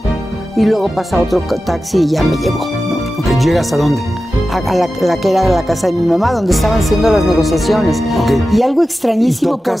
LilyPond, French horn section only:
\new Staff \with { instrumentName = "French horn section" } { \time 4/4 \key ees \major \tempo 4 = 112 g4. f8 g4. r8 | d'2 bes2 | c'2.~ c'8 r8 | ees'2 bes2 | }